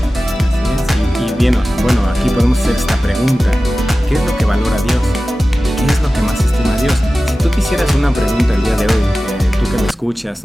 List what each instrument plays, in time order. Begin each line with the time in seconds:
Already playing: analog synth bass E1, supersaw synth E3 B3 D4 G4
0.03 synth pluck B3, high bongo, high conga, cabasa
0.15 analog synth bass E1, analog polysynth G3 E4 D5, synth pluck B3, analog synth lead E5, violin section E6, closed hi-hat, open hi-hat
0.28 closed hi-hat, cabasa
0.40 analog synth bass E1, synth pluck E4, finger snap, kick, closed hi-hat, ride, cabasa
0.53 analog polysynth G3 E4 D5, synth pluck B3, high bongo, cabasa
0.65 analog synth bass E1, synth pluck E4, closed hi-hat, open hi-hat
0.78 synth pluck B3, closed hi-hat, cabasa
0.90 synth pluck B3, analog synth lead D5, violin section D6, kick, snare, clap, closed hi-hat, ride, high bongo, cabasa
1.03 analog synth bass E2, analog polysynth G3 E4 F#5, high conga, cabasa
1.15 synth pluck E4, finger snap, closed hi-hat, open hi-hat, low conga
1.28 synth pluck B3, closed hi-hat, cabasa
1.40 analog synth bass E1, analog polysynth G3 E4 D5, synth pluck E4, kick, closed hi-hat, ride, high bongo, cabasa
1.53 synth pluck B3, finger snap, snare, cabasa
1.65 synth pluck B3, closed hi-hat, open hi-hat
1.78 analog synth bass E1, analog polysynth G3 E4 C#5, closed hi-hat, high bongo, cabasa
1.90 synth pluck E4, analog synth lead D5, violin section D6, kick, snare, clap, closed hi-hat, ride, cabasa
2.03 synth pluck B3, cabasa
2.15 analog synth bass E1, analog polysynth G3 E4 D5, synth pluck E4, snare, closed hi-hat, open hi-hat
2.28 synth pluck B3, closed hi-hat, high bongo, cabasa
2.39 analog synth bass E1, synth pluck B3, kick, closed hi-hat, ride, cabasa
2.53 analog polysynth G3 E4 D5, snare, cabasa
2.64 analog synth bass E1, synth pluck E4, open hi-hat, high bongo, high conga, low conga
2.78 synth pluck B3, closed hi-hat, cabasa
2.89 synth pluck E4, kick, snare, clap, closed hi-hat, ride, cabasa
3.03 analog synth bass E2, analog polysynth G3 E4 F#5, synth pluck B3, low conga, cabasa
3.15 synth pluck B3, closed hi-hat, open hi-hat, high bongo
3.28 finger snap, closed hi-hat, cabasa
3.40 analog synth bass F#1, supersaw synth A3, analog polysynth A3 D4 B4, synth pluck F#4, analog synth lead B4, violin section B5, kick, closed hi-hat, ride, cabasa
3.53 synth pluck B3, finger snap, closed hi-hat, high bongo, cabasa
3.65 synth pluck F#4, closed hi-hat, open hi-hat
3.78 analog synth bass F#1, analog polysynth A3 D4 A4, synth pluck B3, snare, closed hi-hat, cabasa
3.90 synth pluck B3, kick, snare, clap, closed hi-hat, ride, cabasa
4.03 high bongo, high conga, cabasa
4.15 analog synth bass F#1, analog polysynth A3 D4 B4, synth pluck F#4, analog synth lead C#5, violin section C#6, closed hi-hat, open hi-hat
4.28 synth pluck B3, closed hi-hat, cabasa
4.40 analog synth bass F#1, synth pluck F#4, finger snap, kick, closed hi-hat, ride, high bongo, cabasa
4.53 analog polysynth A3 D4 B4, synth pluck B3, cabasa
4.65 analog synth bass F#1, synth pluck B3, closed hi-hat, open hi-hat
4.78 closed hi-hat, cabasa
4.90 synth pluck F#4, analog synth lead B4, violin section B5, kick, snare, clap, closed hi-hat, ride, high bongo, cabasa
5.03 analog synth bass F#2, analog polysynth A3 D4 D5, synth pluck B3, high conga, cabasa
5.15 synth pluck F#4, finger snap, closed hi-hat, open hi-hat, low conga
5.28 synth pluck B3, closed hi-hat, high bongo, cabasa
5.40 analog synth bass F#1, analog polysynth A3 D4 B4, synth pluck B3, kick, closed hi-hat, ride, cabasa
5.53 finger snap, snare, cabasa
5.64 synth pluck F#4, snare, closed hi-hat, open hi-hat
5.78 analog synth bass F#1, analog polysynth A3 D4 A4, synth pluck B3, closed hi-hat, high bongo, cabasa
5.90 synth pluck F#4, analog synth lead E5, violin section E6, kick, clap, closed hi-hat, ride, cabasa
6.03 synth pluck B3, snare, closed hi-hat, cabasa
6.15 analog synth bass F#1, analog polysynth A3 D4 B4, synth pluck B3, open hi-hat, high bongo
6.28 closed hi-hat, cabasa
6.39 analog synth bass F#1, synth pluck F#4, kick, closed hi-hat, ride, cabasa
6.53 analog polysynth A3 D4 B4, synth pluck B3, snare, cabasa
6.65 analog synth bass F#1, synth pluck F#4, open hi-hat, high bongo, high conga, low conga
6.78 synth pluck B3, closed hi-hat, cabasa
6.90 synth pluck B3, kick, snare, clap, closed hi-hat, ride, cabasa
7.03 analog synth bass C#2, analog polysynth A3 D4 D5, high bongo, low conga, cabasa
7.15 synth pluck F#4, closed hi-hat, open hi-hat
7.28 synth pluck B3, finger snap, closed hi-hat, cabasa
7.40 analog synth bass G1, supersaw synth G3 F#4 B4, analog polysynth G3 F#4 B4, synth pluck B3, analog synth lead D5, violin section D6, kick, closed hi-hat, ride, cabasa
7.53 finger snap, closed hi-hat, cabasa
7.65 synth pluck F#4, closed hi-hat, open hi-hat, high bongo
7.78 analog synth bass G1, analog polysynth G3 F#4 A4, synth pluck B3, snare, closed hi-hat, cabasa
7.90 synth pluck F#4, kick, snare, clap, closed hi-hat, ride, cabasa
8.03 synth pluck D5, high bongo, high conga, cabasa
8.15 analog synth bass G1, analog polysynth G3 F#4 B4, synth pluck B3, analog synth lead E5, violin section E6, closed hi-hat, open hi-hat
8.28 closed hi-hat, cabasa
8.40 analog synth bass G1, synth pluck F#4, finger snap, kick, closed hi-hat, ride, cabasa
8.53 analog polysynth G3 F#4 B4, synth pluck B3, high bongo, cabasa
8.65 analog synth bass G1, synth pluck F#4, closed hi-hat, open hi-hat
8.78 synth pluck D5, closed hi-hat, cabasa
8.90 synth pluck B3, analog synth lead D5, violin section D6, kick, snare, clap, closed hi-hat, ride, high bongo, cabasa
9.03 analog synth bass G2, analog polysynth G3 F#4 E5, high conga, cabasa
9.15 synth pluck F#4, finger snap, closed hi-hat, open hi-hat, low conga
9.28 synth pluck B3, closed hi-hat, cabasa
9.40 analog synth bass G1, analog polysynth G3 F#4 B4, synth pluck F#4, kick, closed hi-hat, ride, high bongo, cabasa
9.53 synth pluck D5, finger snap, snare, cabasa
9.65 synth pluck B3, closed hi-hat, open hi-hat
9.78 analog synth bass G1, analog polysynth G3 F#4 A4, closed hi-hat, high bongo, cabasa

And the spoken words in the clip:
¿no? Así es. Y, y bien, bueno, aquí podemos hacer esta pregunta. ¿Qué es lo que valora Dios? ¿Qué es lo que más estima a Dios? Si tú te hicieras una pregunta el día de hoy, eh, tú que me escuchas